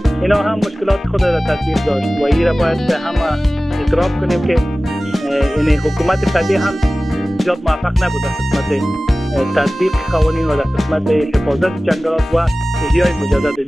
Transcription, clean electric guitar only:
\new Staff \with { instrumentName = "Clean electric guitar" } { \time 4/4 \key c \minor \tempo 4 = 106 <bes ees' g'>8 <bes ees' g'>16 r8. <bes ees' g'>16 r8. <bes ees' g'>16 r16 <bes ees' g'>8 r8 | <f b d' aes'>8 <f b d' aes'>16 r8. <f b d' aes'>16 r8. <f b d' aes'>16 r16 <f b d' aes'>8 r8 | <bes ees' g'>8 <bes ees' g'>16 r8. <bes ees' g'>16 r8. <bes ees' g'>16 r16 <bes ees' g'>8 r8 | <bes ees' g'>8 <bes ees' g'>16 r8. <bes ees' g'>16 r8. <bes ees' g'>16 r16 <bes ees' g'>8 r8 |
<bes ees' g'>8 <bes ees' g'>16 r8. <bes ees' g'>16 r8. <bes ees' g'>16 r16 <bes ees' g'>8 r8 | <bes ees' g'>8 <bes ees' g'>16 r8. <bes ees' g'>16 r8. <bes ees' g'>16 r16 <bes ees' g'>8 r8 | }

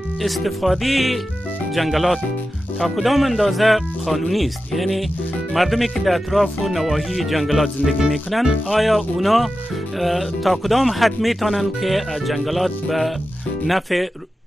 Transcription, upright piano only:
\new Staff \with { instrumentName = "Upright piano" } { \time 4/4 \key e \minor \tempo 4 = 192 r8 <b e' g'>8 <b e' g'>8 r4. <b e' g'>8 r8 | r8 <b d' g'>8 <b d' g'>8 r4. <b d' g'>8 r8 | r8 <b d' g'>8 <b d' e'>8 r4. <b d' a'>8 r8 | r8 <b e' g'>8 <b e' g'>8 r4. <b e' g'>8 r8 |
r8 <b e' g'>8 <b e' g'>8 r4. <b e' g'>8 r8 | r8 <a d' fis'>8 <a d' fis'>8 r4. <a d' fis'>8 r8 | <a d' fis'>8 r8 <a d' fis'>8 <a d' fis'>8 r4 <a d' fis'>8 r8 | r8 <b e' g'>8 <b e' g'>8 r4. <b e' g'>8 r8 |
r8 <b e' g'>8 <b e' g'>8 r4. <b e' fis'>8 r8 | r8 <b d' g'>8 <b d' g'>8 r4. <b d' g'>8 r8 | r8 <b d' g'>8 <b d' g'>8 r4. <b d' g'>8 r8 | }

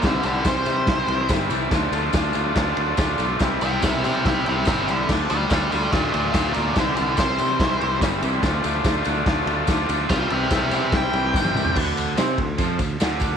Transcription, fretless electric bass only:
\new Staff \with { instrumentName = "Fretless electric bass" } { \clef bass \time 4/4 \key d \minor \tempo 4 = 143 c,8 c,8 c,8 c8 c,8 c,8 g,,8 c,8 | d,8 d,8 d,8 d,8 d,8 d,8 d,8 b,,8 | c,8 c,8 c,8 c8 c,8 c,8 g,,8 c,8 | d,8 d,8 d,8 d,8 d,8 d,8 d,8 d,8 |
c,8 c,8 c,8 c8 c,8 c,8 g,,8 c,8 | d,8 d,8 d,8 d,8 d,8 d,8 d,8 d,8 | c,8 c,8 c,8 c8 c,8 c,8 g,,8 cis,8 | d,4 c8 d,8 f,8 d,8 d,4 | }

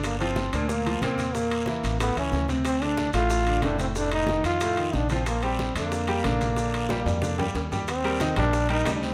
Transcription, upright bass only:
\new Staff \with { instrumentName = "Upright bass" } { \clef bass \time 4/4 \key bes \major \tempo 4 = 184 g,,4. d,4. e,4~ | e,4. a,,4 cis,8 d,4~ | d,4. a,,4. f,,4~ | f,,4. f,4. bes,,4~ |
bes,,4. f,4. bes,,4~ | bes,,4. f,4. ees,4~ | ees,4. bes,,4. d,4 | }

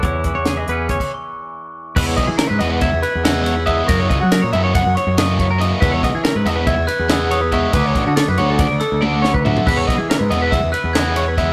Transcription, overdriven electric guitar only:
\new Staff \with { instrumentName = "Overdriven electric guitar" } { \time 9/8 \key e \lydian \tempo 4. = 94 r1 r8 | <e gis b e'>8 r4 <e gis b e'>8 r4 <e gis b e'>8 r8 <e gis b e'>8 | <cis e ais e'>8 r4 <cis e ais e'>8 r4 <cis e ais e'>8 r8 <cis e ais e'>8 | <e gis b e'>8 r4 <e gis b e'>8 r4 <e gis b e'>8 r8 <e gis b e'>8 |
<d a d' fis'>8 r4 <d a d' fis'>8 r4 <d a d' fis'>8 r8 <d a d' fis'>8 | <e gis b e'>8 r4 <e gis b e'>8 r4 <e gis b e'>8 r8 <e gis b e'>8 | }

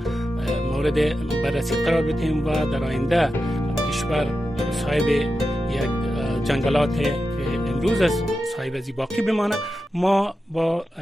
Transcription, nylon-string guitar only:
\new Staff \with { instrumentName = "Nylon-string guitar" } { \time 4/4 \key bes \major \tempo 4 = 73 r8 c''4 bes'8 bes'4 c''8. r16 | r8 d''4 c''8 bes'8 c''8 d''8. r16 | r8 c''4 bes'16 a'16 bes'4 bes'8 d''8 | }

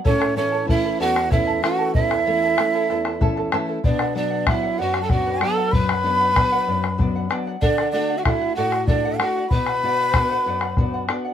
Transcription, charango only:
\new Staff \with { instrumentName = "Charango" } { \time 6/8 \key b \minor \tempo 4. = 63 <e' a' cis'' e'' a''>16 <e' a' cis'' e'' a''>16 <e' a' e'' a''>16 <e' a' a''>16 <e' a' e'' a''>16 <e' a' a''>16 <e' a' cis'' e'' a''>16 <e' a' a''>16 <e' a' cis'' e'' a''>16 <e' a' cis'' e'' a''>16 <e' a' e'' a''>16 <e' a' a''>16 | <e' a' e'' a''>16 <e' a' a''>16 <e' a' cis'' e'' a''>16 <e' a' a''>16 <e' a' cis'' e'' a''>16 <e' a' cis'' e'' a''>16 <e' a' e'' a''>16 <e' a' a''>16 <e' a' e'' a''>16 <e' a' a''>16 <e' a' cis'' e'' a''>16 <e' a' a''>16 | <b' d'' fis''>16 <b' d'' fis''>16 <b' d'' fis''>16 <d'' fis''>16 <b' d'' fis''>16 <d'' fis''>16 <b' d'' fis''>16 <d'' fis''>16 <b' d'' fis''>16 <b' d'' fis''>16 <b' d'' fis''>16 <d'' fis''>16 | <b' d'' fis''>16 <d'' fis''>16 <b' d'' fis''>16 <d'' fis''>16 <b' d'' fis''>16 <b' d'' fis''>16 <b' d'' fis''>16 <d'' fis''>16 <b' d'' fis''>16 <d'' fis''>16 <b' d'' fis''>16 <d'' fis''>16 |
<a' d'' fis''>16 <a' d'' fis''>16 <a' d'' fis''>16 <d'' fis''>16 <a' d'' fis''>16 <d'' fis''>16 <a' d'' fis''>16 <d'' fis''>16 <a' d'' fis''>16 <a' d'' fis''>16 <a' d'' fis''>16 <d'' fis''>16 | <b' d'' fis''>16 <d'' fis''>16 <b' d'' fis''>16 <d'' fis''>16 <b' d'' fis''>16 <b' d'' fis''>16 <b' d'' fis''>16 <d'' fis''>16 <b' d'' fis''>16 <d'' fis''>16 <b' d'' fis''>16 <d'' fis''>16 | }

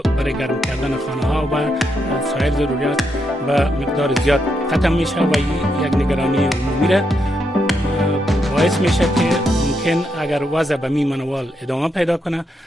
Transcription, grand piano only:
\new Staff \with { instrumentName = "Grand piano" } { \time 4/4 \key a \minor \tempo 4 = 102 << { r1 | r4. e''8 g''4 a''4 | r1 | r2 r8 e''8 g''16 a''16 b''8 |
r1 | } \\ { <a c' e' g'>8 r16 <a c' e' g'>16 r16 <a c' e' g'>8 r16 <a c' e' a'>16 r16 <a c' e' a'>8 r16 <a c' e' g'>16 <b d' e' g'>8~ | <b d' e' g'>8 r16 <b d' e' g'>16 r16 <b d' e' g'>8 r16 <b d' e' g'>16 r16 <b d' e' a'>8 r16 <b d' e' g'>16 <c' d' fis' a'>8~ | <c' d' fis' a'>8 r16 <c' d' fis' a'>16 r16 <c' d' fis' a'>8 r16 <c' d' fis' a'>16 r16 <c' d' fis' a'>8 r16 <c' d' fis' a'>16 <b d' g' a'>8~ | <b d' g' a'>8 r16 <b d' g' b'>16 r16 <b d' g' b'>8 r16 <b d' g' a'>16 r16 <b d' g' a'>8 r16 <b d' g' b'>8 r16 |
<c' e' g' a'>8 r2. r8 | } >> }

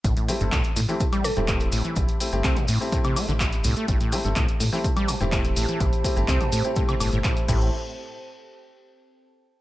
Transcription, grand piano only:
\new Staff \with { instrumentName = "Grand piano" } { \time 4/4 \key a \minor \tempo 4 = 125 r8 <a c' e' g'>16 <a c' e' a'>16 r8. <a c' e' g'>16 r8. <a c' e' g'>4~ <a c' e' g'>16~ | <a c' e' g'>8 <a c' e' g'>16 <a c' e' g'>8 r8 <a c' e' g'>2~ <a c' e' g'>16~ | <a c' e' g'>8 <a c' e' g'>16 <a c' e' a'>16 r8. <a c' e' g'>16 r8. <a c' e' g'>4~ <a c' e' g'>16~ | <a c' e' g'>8 <a c' e' g'>16 <a c' e' g'>8 r8 <a c' e' g'>4.~ <a c' e' g'>16 <a c' e' g'>8 |
r1 | }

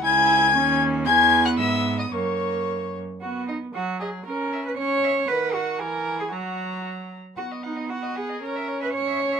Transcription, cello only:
\new Staff \with { instrumentName = "Cello" } { \time 2/4 \key cis \minor \tempo 4 = 115 cis,4 dis,4 | \key b \major e,4 gis,4 | fis,4. r8 | fis'8 dis'8 fis'8 gis'8 |
ais'8. b'16 cis''4 | b'8 fis'8 ais'8. gis'16 | fis'4 r4 | fis'8 dis'8 fis'8 gis'8 |
ais'8. b'16 cis''4 | }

